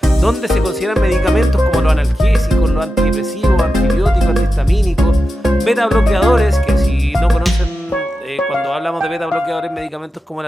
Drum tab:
CC |x---------------|----------------|----------------|----------------|
SH |xxxxxxxxxxxxxxxx|xxxxxxxxxxxxxxxx|xxxxxxxxxxxxxxxx|----------------|
SD |------r--r-r---r|-------r-r--r---|------r--r-r---r|o---------------|
BD |o-----o----o--o-|o-----o---o---o-|o-----o----o--o-|o---------------|